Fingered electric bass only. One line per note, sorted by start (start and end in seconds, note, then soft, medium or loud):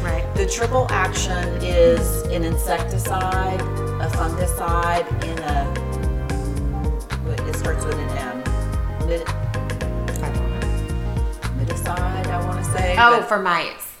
0.09 0.40 F1 loud
0.63 0.82 G1 loud
0.90 1.09 G1 loud
1.17 1.94 A#1 loud
1.98 2.17 G#1 medium
2.25 2.56 A#1 loud
2.79 2.99 A#1 loud
3.06 3.26 F1 medium
3.33 4.10 G1 loud
4.14 4.53 F1 medium
4.68 4.80 G1 medium
4.84 4.92 G1 medium
5.11 5.19 F1 loud
5.22 5.34 B1 medium
5.49 6.26 C2 loud
6.30 6.57 A#1 loud
6.57 6.88 C2 loud
7.11 7.31 C2 medium
7.38 8.17 F1 loud
8.46 8.74 G#1 loud
8.74 9.05 F1 loud
9.28 9.47 G1 loud
9.55 9.74 G1 loud
9.82 10.59 A#1 loud
10.62 10.82 G#1 medium
10.90 11.21 A#1 loud
11.44 11.63 A#1 loud
11.71 11.90 F1 medium
11.98 12.75 G1 loud
12.79 12.98 F1 medium